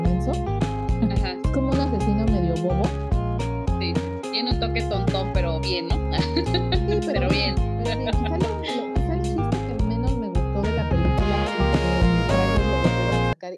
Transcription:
<<
  \new Staff \with { instrumentName = "Trumpet" } { \time 4/4 \key des \lydian \tempo 4 = 108 r1 | r1 | r1 | r1 |
r2. bes'8 aes'8 | aes'8 bes'4. des''8 c''4. | }
  \new Staff \with { instrumentName = "Clean electric guitar" } { \time 4/4 \key des \lydian <aes f'>8. <bes g'>16 <c' aes'>8 <c' aes'>4 <ees' c''>8 <c' aes'>8 <c' aes'>8 | <aes f'>8. <bes g'>16 <des' aes'>8 <aes f'>8 <des' bes'>8 <c' aes'>8 <des' bes'>8 <c' aes'>8 | <aes f'>8. <bes g'>16 <des' aes'>8 <des' bes'>4 <c' aes'>8 <des' bes'>8 <c' aes'>8 | <aes f'>8. <bes g'>16 <c' aes'>8 <aes f'>8 <ees' bes'>8 <c' aes'>8 <ees' bes'>8 <c' aes'>8 |
<aes f'>8. <bes g'>16 <c' aes'>8 <des' bes'>4 <c' aes'>8 <ees' bes'>8 <c' aes'>8 | <aes f'>8. <bes g'>16 <des' aes'>8 <aes f'>8 <des' bes'>8 <c' aes'>8 <des' bes'>8 <c' aes'>8 | }
  \new Staff \with { instrumentName = "Twelve-string acoustic guitar" } { \time 4/4 \key des \lydian r1 | r1 | r1 | r1 |
r1 | <des aes bes f'>8 <aes bes f'>8 <des aes bes f'>8 <aes bes f'>8 <des aes bes f'>8 <aes f'>8 <des aes bes f'>8 <aes bes f'>8 | }
  \new Staff \with { instrumentName = "Picked electric bass" } { \clef bass \time 4/4 \key des \lydian c,8. aes,,8. bes,,8. r16 c,8 ees,8 c,8 | des,8 r16 des,8. bes,,4 f,4 r8 | des,8. bes,,8. c,8. r16 des,8 ees,8 bes,,8 | c,8 r16 c,8. aes,,4 ees,4 r8 |
c,8. aes,,8. bes,,8. r16 c,8 ees,8 c,8 | des,8 r16 des,8. bes,,8 aes,,8 c,8 bes,,8 bes,,8 | }
  \new DrumStaff \with { instrumentName = "Drums" } \drummode { \time 4/4 <hh bd>8 hh8 <hh sn>8 <hh bd>8 <hh bd>8 <hh bd>8 <hh sn>8 hh8 | <hh bd>8 hh8 <hh sn>8 <hh bd>8 <hh sn>8 <hh bd>8 <hh sn>8 hh8 | <hh bd>8 hh8 <hh sn>8 <hh bd>8 hh8 <hh bd>8 <hh sn>8 hh8 | <hh bd>8 hh8 <hh sn>8 <hh bd>8 hh8 <hh bd>8 <hh sn>8 hh8 |
<hh bd>8 hh8 <hh sn>8 <hh bd>8 <hh bd>8 <hh bd>8 sn16 tommh16 toml16 tomfh16 | <cymc bd>8 <hho hhp>8 <hho hhp sn>8 <hho hhp bd>8 <hho hhp sn>8 <hho hhp bd>8 <hho hhp sn>8 <hho hhp>8 | }
>>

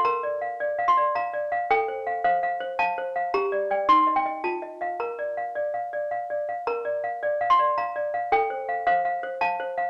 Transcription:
\new Staff \with { instrumentName = "Toy piano" } { \time 3/4 \key bes \major \tempo 4 = 109 << { bes''4. c'''8 bes''4 | g''4 f''4 a''4 | bes''4 c'''8 g''8 a''4 | bes''2~ bes''8 r8 |
bes''4. c'''8 bes''4 | g''4 f''4 a''4 | } \\ { \tuplet 3/2 { bes'8 d''8 f''8 d''8 f''8 d''8 f''8 d''8 f''8 } | \tuplet 3/2 { a'8 c''8 f''8 c''8 f''8 c''8 f''8 c''8 f''8 } | \tuplet 3/2 { g'8 d''8 <d'' g''>8 ees'8 ees''8 <ees'' g''>8 f'8 ees''8 <ees'' f''>8 } | \tuplet 3/2 { bes'8 d''8 f''8 d''8 f''8 d''8 f''8 d''8 f''8 } |
\tuplet 3/2 { bes'8 d''8 f''8 d''8 f''8 d''8 f''8 d''8 f''8 } | \tuplet 3/2 { a'8 c''8 f''8 c''8 f''8 c''8 f''8 c''8 f''8 } | } >> }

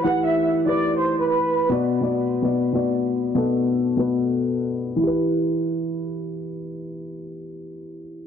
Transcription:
<<
  \new Staff \with { instrumentName = "Violin section" } { \time 4/4 \key e \minor \tempo 4 = 145 fis''8 e''8 r8 d''8. c''8 b'16 b'4 | r1 | r1 | r1 |
r1 | }
  \new Staff \with { instrumentName = "Grand piano" } { \time 4/4 \key e \minor <e e' g' b'>4 r8 <e e' g' b'>4. r4 | <b, b fis' d''>8 r16 <b, b fis' d''>8. r16 <b, b fis' d''>8 r16 <b, b fis' d''>4 r8 | <b, b fis' a'>4 r8 <b, b fis' b'>4. r4 | <e e' g' b'>1~ |
<e e' g' b'>1 | }
>>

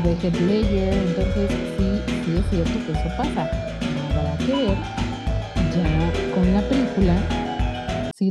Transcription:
<<
  \new Staff \with { instrumentName = "Clean electric guitar" } { \time 4/4 \key e \major \tempo 4 = 207 a''8 r8 a'8 b'8 cis''4 b'4 | cis''4 b'2. | r2 fis''4. e''8~ | e''8 cis''4 cis''8 e''8 r4 b''8 |
a''8 g''8 a''8 g''8 e''8 g''8 e''8 b'8 | d''8 b'8 g'8 b'8 b'2 | r4 gis''8 fis''8 gis''8 fis''8 e''8 r8 | }
  \new Staff \with { instrumentName = "Steel-string acoustic guitar" } { \time 4/4 \key e \major << { r4 <e a cis' e'>8 <cis' e'>8 r4 <e a cis' e'>8 <cis' e'>8 | r4 <e gis b e'>4 r4 <e gis b e'>8 <b e'>8 | r4 <e gis b e'>8 <b e'>8 r4 <e gis b e'>8 <b e'>8 | r4 <e a cis' e'>8 <cis' e'>8 r4 <e a cis' e'>8 <cis' e'>8 |
r4 <e a cis' e'>8 <cis' e'>8 r4 <e a cis' e'>8 <cis' e'>8 | r4 <e gis b e'>8 <b e'>8 r4 <e gis b e'>8 <b e'>8 | r4 <e gis b e'>8 <b e'>8 r4 <e gis b e'>8 <b e'>8 | } \\ { a,2 e,2 | e,2 b,2 | e,2 b,2 | a,2 e,2 |
a,2 e,2 | e,2 b,2 | e,2 b,2 | } >> }
  \new Staff \with { instrumentName = "Clean electric guitar" } { \clef bass \time 4/4 \key e \major r1 | r1 | r1 | r1 |
r1 | <e, b,>4 <e, cis>4 <e, b,>4 <e, cis>4 | <e, b,>4 <e, cis>4 <e, b,>4 <e, cis>4 | }
  \new Staff \with { instrumentName = "Upright bass" } { \clef bass \time 4/4 \key e \major a,,4. r8 e,,4. r8 | e,,4. r8 b,,4. r8 | e,,4. r8 b,,4. r8 | a,,4. r8 e,4. r8 |
a,,8 r8 a,,8 r8 gis,,8 r8 fis,,8 r8 | e,,4. r8 b,,4. r8 | e,,4. r8 gis,,8 r8 a,,8 r8 | }
  \new DrumStaff \with { instrumentName = "Drums" } \drummode { \time 4/4 <bd cymr sn>8 <cymr sn>8 <cymr sn>8 cymr8 <bd cymr sn>8 cymr8 <bd cymr sn>8 <cymr sn>8 | <bd cymr>8 cymr8 <cymr sn>8 cymr8 <bd cymr sn>8 cymr8 <cymr sn>8 <cymr sn>8 | <bd cymr>8 <cymr sn>8 <cymr sn>8 cymr8 <bd cymr sn>8 cymr8 <bd cymr sn>8 cymr8 | <bd cymr sn>8 <cymr sn>8 <cymr sn>8 cymr8 <bd cymr>8 cymr8 <cymr sn>8 <cymr sn>8 |
<bd cymr>8 <cymr sn>8 <cymr sn>8 cymr8 <bd cymr>8 cymr8 <bd cymr sn>8 cymr8 | <bd cymr sn>8 cymr8 <cymr sn>8 cymr8 <bd cymr sn>8 cymr8 <cymr sn>8 cymr8 | <bd cymr>8 <cymr sn>8 <cymr sn>8 cymr8 <bd cymr>8 cymr8 <bd cymr sn>8 <cymr sn>8 | }
>>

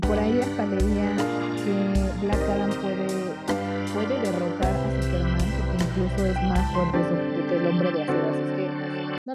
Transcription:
<<
  \new Staff \with { instrumentName = "Upright piano" } { \time 6/8 \key g \major \tempo 4. = 52 << { r2. | r2. | r2 r16 g''16 a''16 c'''16~ | c'''16 r2 r8. | } \\ { <d' g' b' fis''>4. <d' aes' bes' f''>4. | <c' g' bes' d'' ees''>4. <d' g' b' f''>4. | <c' g' b' e''>2. | <c' g' a' d''>4. <c' fis' a' d''>4. | } >> }
  \new Staff \with { instrumentName = "Upright piano" } { \clef bass \time 6/8 \key g \major g,4. bes,4. | ees4. g,4. | c4. r4. | d4. d4. | }
  \new Staff \with { instrumentName = "Tonewheel organ" } { \time 6/8 \key g \major <g d' b' fis''>4. <aes d' f' a' bes'>4. | <g c' ees' bes'>4. <d' f' b'>4. | <g c' e' b'>2. | <g c' d' a'>4. <fis c' d' a'>4. | }
  \new Staff \with { instrumentName = "Upright bass" } { \clef bass \time 6/8 \key g \major r2. | r2. | c,4. b,,4 cis,8 | r2. | }
  \new DrumStaff \with { instrumentName = "Drums" } \drummode { \time 6/8 <hh bd>8 hh8 <hh bd>8 <hh ss>8 hh8 <hh bd>8 | <hh bd>8 hh8 hh8 <hh ss>8 hh8 hh8 | <hh bd>8 hh8 <hh bd>8 <hh ss>8 hh8 <hh bd>8 | r4. r4. | }
>>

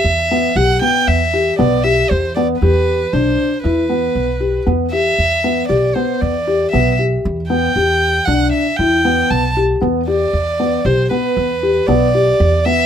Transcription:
<<
  \new Staff \with { instrumentName = "Violin" } { \time 5/4 \key e \minor \tempo 4 = 117 e''4 fis''8 g''8 e''4 d''8 e''8 c''8 d''8 | b'4 c''4 b'2 r8 e''8~ | e''4 d''8 c''8 d''4 e''8 r4 g''8~ | g''4 fis''8 e''8 g''4 a''8 r4 d''8~ |
d''4 c''8 b'4. d''4. e''8 | }
  \new Staff \with { instrumentName = "Felt piano" } { \time 5/4 \key e \minor r8 b8 g'8 b4 g'8 b8 g'4 b8 | g'4 d'4 e'8 b4 g'8 b8 g'8 | r8 b8 g'8 b4 g'8 b8 g'4 b8 | g'4 d'4 e'8 b4 g'8 b8 g'8 |
r8 b8 g'8 b4 g'8 b8 g'4 b8 | }
  \new Staff \with { instrumentName = "Upright bass" } { \clef bass \time 5/4 \key e \minor e,4 b,,8 r8 e,4 b,,4 e,4 | e,4 b,,8 r8 e,4 b,,4 e,4 | e,4 b,,8 r8 e,4 b,,4 e,4 | e,4 b,,8 r8 e,4 b,,4 e,4 |
e,4 b,,8 r8 e,4 b,,4 e,4 | }
>>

